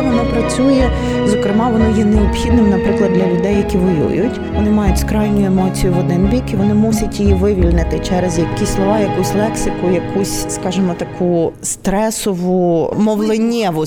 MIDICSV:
0, 0, Header, 1, 10, 480
1, 0, Start_track
1, 0, Key_signature, 5, "minor"
1, 0, Tempo, 681276
1, 1518, Time_signature, 4, 2, 24, 8
1, 9480, End_track
2, 0, Start_track
2, 0, Title_t, "Violin section"
2, 0, Program_c, 0, 48
2, 0, Note_on_c, 0, 87, 96
2, 77, Note_on_c, 0, 85, 74
2, 81, Note_off_c, 0, 87, 0
2, 234, Note_off_c, 0, 85, 0
2, 236, Note_on_c, 0, 87, 76
2, 397, Note_off_c, 0, 87, 0
2, 405, Note_on_c, 0, 85, 70
2, 558, Note_off_c, 0, 85, 0
2, 563, Note_on_c, 0, 83, 75
2, 1030, Note_off_c, 0, 83, 0
2, 1043, Note_on_c, 0, 78, 75
2, 1518, Note_on_c, 0, 82, 86
2, 1520, Note_off_c, 0, 78, 0
2, 2459, Note_off_c, 0, 82, 0
2, 2467, Note_on_c, 0, 80, 61
2, 2951, Note_on_c, 0, 78, 63
2, 2952, Note_off_c, 0, 80, 0
2, 3102, Note_on_c, 0, 76, 58
2, 3111, Note_off_c, 0, 78, 0
2, 3270, Note_off_c, 0, 76, 0
2, 3284, Note_on_c, 0, 75, 54
2, 3435, Note_on_c, 0, 73, 57
2, 3441, Note_off_c, 0, 75, 0
2, 5117, Note_off_c, 0, 73, 0
2, 5351, Note_on_c, 0, 80, 63
2, 7810, Note_off_c, 0, 80, 0
2, 9480, End_track
3, 0, Start_track
3, 0, Title_t, "Violin section"
3, 0, Program_c, 1, 48
3, 74, Note_on_c, 1, 75, 58
3, 74, Note_on_c, 1, 83, 57
3, 130, Note_off_c, 1, 83, 0
3, 131, Note_off_c, 1, 75, 0
3, 308, Note_on_c, 1, 75, 57
3, 310, Note_on_c, 1, 83, 54
3, 364, Note_off_c, 1, 75, 0
3, 366, Note_off_c, 1, 83, 0
3, 562, Note_on_c, 1, 83, 56
3, 565, Note_on_c, 1, 75, 58
3, 618, Note_off_c, 1, 83, 0
3, 622, Note_off_c, 1, 75, 0
3, 803, Note_on_c, 1, 75, 58
3, 805, Note_on_c, 1, 83, 58
3, 859, Note_off_c, 1, 75, 0
3, 862, Note_off_c, 1, 83, 0
3, 1029, Note_on_c, 1, 75, 52
3, 1034, Note_on_c, 1, 83, 51
3, 1085, Note_off_c, 1, 75, 0
3, 1091, Note_off_c, 1, 83, 0
3, 1267, Note_on_c, 1, 75, 59
3, 1267, Note_on_c, 1, 83, 56
3, 1323, Note_off_c, 1, 75, 0
3, 1324, Note_off_c, 1, 83, 0
3, 1525, Note_on_c, 1, 76, 59
3, 1526, Note_on_c, 1, 80, 59
3, 1581, Note_off_c, 1, 76, 0
3, 1582, Note_off_c, 1, 80, 0
3, 1758, Note_on_c, 1, 76, 53
3, 1762, Note_on_c, 1, 80, 50
3, 1814, Note_off_c, 1, 76, 0
3, 1818, Note_off_c, 1, 80, 0
3, 2006, Note_on_c, 1, 76, 51
3, 2006, Note_on_c, 1, 80, 50
3, 2062, Note_off_c, 1, 76, 0
3, 2062, Note_off_c, 1, 80, 0
3, 2251, Note_on_c, 1, 80, 47
3, 2253, Note_on_c, 1, 76, 48
3, 2308, Note_off_c, 1, 80, 0
3, 2309, Note_off_c, 1, 76, 0
3, 2484, Note_on_c, 1, 76, 54
3, 2488, Note_on_c, 1, 80, 50
3, 2540, Note_off_c, 1, 76, 0
3, 2544, Note_off_c, 1, 80, 0
3, 2717, Note_on_c, 1, 80, 44
3, 2725, Note_on_c, 1, 76, 45
3, 2773, Note_off_c, 1, 80, 0
3, 2781, Note_off_c, 1, 76, 0
3, 2968, Note_on_c, 1, 76, 45
3, 2972, Note_on_c, 1, 80, 45
3, 3024, Note_off_c, 1, 76, 0
3, 3028, Note_off_c, 1, 80, 0
3, 3199, Note_on_c, 1, 76, 48
3, 3200, Note_on_c, 1, 80, 49
3, 3256, Note_off_c, 1, 76, 0
3, 3256, Note_off_c, 1, 80, 0
3, 3438, Note_on_c, 1, 80, 50
3, 3441, Note_on_c, 1, 77, 50
3, 3494, Note_off_c, 1, 80, 0
3, 3497, Note_off_c, 1, 77, 0
3, 3688, Note_on_c, 1, 80, 42
3, 3694, Note_on_c, 1, 77, 39
3, 3745, Note_off_c, 1, 80, 0
3, 3750, Note_off_c, 1, 77, 0
3, 3930, Note_on_c, 1, 77, 47
3, 3936, Note_on_c, 1, 80, 43
3, 3987, Note_off_c, 1, 77, 0
3, 3992, Note_off_c, 1, 80, 0
3, 4176, Note_on_c, 1, 80, 40
3, 4183, Note_on_c, 1, 77, 43
3, 4233, Note_off_c, 1, 80, 0
3, 4240, Note_off_c, 1, 77, 0
3, 4407, Note_on_c, 1, 77, 45
3, 4410, Note_on_c, 1, 80, 46
3, 4464, Note_off_c, 1, 77, 0
3, 4466, Note_off_c, 1, 80, 0
3, 4659, Note_on_c, 1, 80, 45
3, 4662, Note_on_c, 1, 77, 42
3, 4715, Note_off_c, 1, 80, 0
3, 4719, Note_off_c, 1, 77, 0
3, 4896, Note_on_c, 1, 77, 42
3, 4896, Note_on_c, 1, 80, 42
3, 4953, Note_off_c, 1, 77, 0
3, 4953, Note_off_c, 1, 80, 0
3, 5130, Note_on_c, 1, 77, 45
3, 5131, Note_on_c, 1, 80, 47
3, 5187, Note_off_c, 1, 77, 0
3, 5188, Note_off_c, 1, 80, 0
3, 5372, Note_on_c, 1, 80, 58
3, 5375, Note_on_c, 1, 71, 59
3, 7821, Note_off_c, 1, 80, 0
3, 7823, Note_off_c, 1, 71, 0
3, 9480, End_track
4, 0, Start_track
4, 0, Title_t, "French horn section"
4, 0, Program_c, 2, 60
4, 0, Note_on_c, 2, 75, 95
4, 64, Note_on_c, 2, 73, 105
4, 78, Note_off_c, 2, 75, 0
4, 221, Note_on_c, 2, 75, 84
4, 231, Note_off_c, 2, 73, 0
4, 386, Note_off_c, 2, 75, 0
4, 406, Note_on_c, 2, 73, 88
4, 559, Note_on_c, 2, 71, 87
4, 562, Note_off_c, 2, 73, 0
4, 1038, Note_off_c, 2, 71, 0
4, 1042, Note_on_c, 2, 66, 84
4, 1515, Note_on_c, 2, 70, 96
4, 1520, Note_off_c, 2, 66, 0
4, 2457, Note_off_c, 2, 70, 0
4, 2471, Note_on_c, 2, 68, 73
4, 2954, Note_off_c, 2, 68, 0
4, 2963, Note_on_c, 2, 66, 77
4, 3118, Note_on_c, 2, 64, 67
4, 3121, Note_off_c, 2, 66, 0
4, 3278, Note_off_c, 2, 64, 0
4, 3282, Note_on_c, 2, 63, 62
4, 3426, Note_on_c, 2, 61, 59
4, 3440, Note_off_c, 2, 63, 0
4, 5113, Note_off_c, 2, 61, 0
4, 5334, Note_on_c, 2, 56, 61
4, 7802, Note_off_c, 2, 56, 0
4, 9480, End_track
5, 0, Start_track
5, 0, Title_t, "Viola section"
5, 0, Program_c, 3, 48
5, 65, Note_on_c, 3, 59, 59
5, 68, Note_on_c, 3, 66, 64
5, 121, Note_off_c, 3, 59, 0
5, 124, Note_off_c, 3, 66, 0
5, 314, Note_on_c, 3, 66, 50
5, 317, Note_on_c, 3, 59, 57
5, 371, Note_off_c, 3, 66, 0
5, 373, Note_off_c, 3, 59, 0
5, 553, Note_on_c, 3, 59, 59
5, 553, Note_on_c, 3, 66, 54
5, 609, Note_off_c, 3, 59, 0
5, 610, Note_off_c, 3, 66, 0
5, 786, Note_on_c, 3, 66, 50
5, 792, Note_on_c, 3, 59, 50
5, 843, Note_off_c, 3, 66, 0
5, 848, Note_off_c, 3, 59, 0
5, 1039, Note_on_c, 3, 59, 59
5, 1042, Note_on_c, 3, 66, 60
5, 1095, Note_off_c, 3, 59, 0
5, 1098, Note_off_c, 3, 66, 0
5, 1271, Note_on_c, 3, 66, 48
5, 1277, Note_on_c, 3, 59, 50
5, 1328, Note_off_c, 3, 66, 0
5, 1334, Note_off_c, 3, 59, 0
5, 1521, Note_on_c, 3, 68, 61
5, 1522, Note_on_c, 3, 56, 63
5, 1577, Note_off_c, 3, 68, 0
5, 1578, Note_off_c, 3, 56, 0
5, 1755, Note_on_c, 3, 68, 54
5, 1758, Note_on_c, 3, 56, 51
5, 1812, Note_off_c, 3, 68, 0
5, 1815, Note_off_c, 3, 56, 0
5, 1995, Note_on_c, 3, 68, 48
5, 1999, Note_on_c, 3, 56, 54
5, 2051, Note_off_c, 3, 68, 0
5, 2056, Note_off_c, 3, 56, 0
5, 2243, Note_on_c, 3, 68, 46
5, 2247, Note_on_c, 3, 56, 51
5, 2299, Note_off_c, 3, 68, 0
5, 2303, Note_off_c, 3, 56, 0
5, 2475, Note_on_c, 3, 59, 46
5, 2479, Note_on_c, 3, 68, 53
5, 2531, Note_off_c, 3, 59, 0
5, 2535, Note_off_c, 3, 68, 0
5, 2720, Note_on_c, 3, 59, 42
5, 2723, Note_on_c, 3, 68, 42
5, 2777, Note_off_c, 3, 59, 0
5, 2779, Note_off_c, 3, 68, 0
5, 2963, Note_on_c, 3, 59, 50
5, 2964, Note_on_c, 3, 68, 46
5, 3019, Note_off_c, 3, 59, 0
5, 3020, Note_off_c, 3, 68, 0
5, 3194, Note_on_c, 3, 68, 44
5, 3197, Note_on_c, 3, 59, 42
5, 3251, Note_off_c, 3, 68, 0
5, 3253, Note_off_c, 3, 59, 0
5, 3438, Note_on_c, 3, 61, 50
5, 3439, Note_on_c, 3, 68, 48
5, 3494, Note_off_c, 3, 61, 0
5, 3495, Note_off_c, 3, 68, 0
5, 3682, Note_on_c, 3, 68, 45
5, 3683, Note_on_c, 3, 61, 41
5, 3738, Note_off_c, 3, 68, 0
5, 3740, Note_off_c, 3, 61, 0
5, 3921, Note_on_c, 3, 61, 42
5, 3922, Note_on_c, 3, 68, 45
5, 3978, Note_off_c, 3, 61, 0
5, 3978, Note_off_c, 3, 68, 0
5, 4155, Note_on_c, 3, 68, 46
5, 4163, Note_on_c, 3, 61, 42
5, 4212, Note_off_c, 3, 68, 0
5, 4219, Note_off_c, 3, 61, 0
5, 4385, Note_on_c, 3, 61, 42
5, 4387, Note_on_c, 3, 68, 46
5, 4442, Note_off_c, 3, 61, 0
5, 4443, Note_off_c, 3, 68, 0
5, 4628, Note_on_c, 3, 68, 40
5, 4630, Note_on_c, 3, 61, 38
5, 4684, Note_off_c, 3, 68, 0
5, 4687, Note_off_c, 3, 61, 0
5, 4862, Note_on_c, 3, 68, 45
5, 4863, Note_on_c, 3, 61, 48
5, 4918, Note_off_c, 3, 68, 0
5, 4920, Note_off_c, 3, 61, 0
5, 5108, Note_on_c, 3, 68, 44
5, 5109, Note_on_c, 3, 61, 41
5, 5164, Note_off_c, 3, 68, 0
5, 5166, Note_off_c, 3, 61, 0
5, 5350, Note_on_c, 3, 63, 60
5, 5353, Note_on_c, 3, 68, 58
5, 7810, Note_off_c, 3, 63, 0
5, 7812, Note_off_c, 3, 68, 0
5, 9480, End_track
6, 0, Start_track
6, 0, Title_t, "Cello section"
6, 0, Program_c, 4, 48
6, 0, Note_on_c, 4, 63, 86
6, 72, Note_off_c, 4, 63, 0
6, 89, Note_on_c, 4, 61, 83
6, 240, Note_off_c, 4, 61, 0
6, 248, Note_on_c, 4, 63, 75
6, 403, Note_off_c, 4, 63, 0
6, 406, Note_on_c, 4, 61, 72
6, 560, Note_on_c, 4, 59, 80
6, 562, Note_off_c, 4, 61, 0
6, 1039, Note_off_c, 4, 59, 0
6, 1048, Note_on_c, 4, 54, 72
6, 1523, Note_off_c, 4, 54, 0
6, 1523, Note_on_c, 4, 58, 91
6, 2462, Note_off_c, 4, 58, 0
6, 2483, Note_on_c, 4, 56, 61
6, 2951, Note_off_c, 4, 56, 0
6, 2958, Note_on_c, 4, 54, 60
6, 3117, Note_on_c, 4, 52, 57
6, 3118, Note_off_c, 4, 54, 0
6, 3274, Note_off_c, 4, 52, 0
6, 3278, Note_on_c, 4, 51, 55
6, 3434, Note_on_c, 4, 49, 51
6, 3435, Note_off_c, 4, 51, 0
6, 5117, Note_off_c, 4, 49, 0
6, 5359, Note_on_c, 4, 47, 61
6, 7814, Note_off_c, 4, 47, 0
6, 9480, End_track
7, 0, Start_track
7, 0, Title_t, "Trombone section"
7, 0, Program_c, 5, 61
7, 0, Note_on_c, 5, 51, 79
7, 0, Note_on_c, 5, 59, 73
7, 1398, Note_off_c, 5, 51, 0
7, 1398, Note_off_c, 5, 59, 0
7, 1518, Note_on_c, 5, 56, 69
7, 1526, Note_on_c, 5, 52, 61
7, 3414, Note_off_c, 5, 52, 0
7, 3427, Note_on_c, 5, 53, 56
7, 5099, Note_off_c, 5, 53, 0
7, 5105, Note_off_c, 5, 56, 0
7, 5344, Note_on_c, 5, 51, 54
7, 5347, Note_on_c, 5, 59, 56
7, 7807, Note_off_c, 5, 51, 0
7, 7809, Note_off_c, 5, 59, 0
7, 9480, End_track
8, 0, Start_track
8, 0, Title_t, "Double bass section"
8, 0, Program_c, 6, 48
8, 80, Note_on_c, 6, 35, 76
8, 502, Note_off_c, 6, 35, 0
8, 564, Note_on_c, 6, 35, 69
8, 984, Note_off_c, 6, 35, 0
8, 1040, Note_on_c, 6, 35, 73
8, 1462, Note_off_c, 6, 35, 0
8, 1512, Note_on_c, 6, 40, 76
8, 1938, Note_off_c, 6, 40, 0
8, 2000, Note_on_c, 6, 40, 62
8, 2422, Note_off_c, 6, 40, 0
8, 2479, Note_on_c, 6, 40, 64
8, 2902, Note_off_c, 6, 40, 0
8, 2959, Note_on_c, 6, 40, 60
8, 3382, Note_off_c, 6, 40, 0
8, 3446, Note_on_c, 6, 37, 56
8, 3865, Note_off_c, 6, 37, 0
8, 3923, Note_on_c, 6, 37, 57
8, 4344, Note_off_c, 6, 37, 0
8, 4399, Note_on_c, 6, 37, 60
8, 4822, Note_off_c, 6, 37, 0
8, 4871, Note_on_c, 6, 37, 54
8, 5298, Note_off_c, 6, 37, 0
8, 5352, Note_on_c, 6, 32, 65
8, 7811, Note_off_c, 6, 32, 0
8, 9480, End_track
9, 0, Start_track
9, 0, Title_t, "Impact"
9, 0, Program_c, 7, 103
9, 5352, Note_on_c, 7, 60, 73
9, 8106, Note_off_c, 7, 60, 0
9, 9480, End_track
10, 0, Start_track
10, 0, Title_t, "Taiko and cinematic ensemble drums"
10, 563, Note_on_c, 9, 41, 82
10, 633, Note_off_c, 9, 41, 0
10, 1274, Note_on_c, 9, 43, 45
10, 1345, Note_off_c, 9, 43, 0
10, 1512, Note_on_c, 9, 41, 94
10, 1583, Note_off_c, 9, 41, 0
10, 1756, Note_on_c, 9, 43, 42
10, 1827, Note_off_c, 9, 43, 0
10, 2477, Note_on_c, 9, 41, 81
10, 2547, Note_off_c, 9, 41, 0
10, 3193, Note_on_c, 9, 43, 43
10, 3264, Note_off_c, 9, 43, 0
10, 3431, Note_on_c, 9, 41, 92
10, 3502, Note_off_c, 9, 41, 0
10, 4392, Note_on_c, 9, 41, 73
10, 4463, Note_off_c, 9, 41, 0
10, 4628, Note_on_c, 9, 45, 73
10, 4699, Note_off_c, 9, 45, 0
10, 4874, Note_on_c, 9, 48, 71
10, 4945, Note_off_c, 9, 48, 0
10, 5113, Note_on_c, 9, 43, 78
10, 5184, Note_off_c, 9, 43, 0
10, 5350, Note_on_c, 9, 41, 92
10, 5420, Note_off_c, 9, 41, 0
10, 9480, End_track
0, 0, End_of_file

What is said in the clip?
воно працює. Зокрема, воно є необхідним, наприклад, для людей, які воюють. Вони мають скрайню емоцію в один бік, і вони мусять її вивільнити через якісь слова, якусь лексику, якусь, скажімо, таку стресову мовленнєву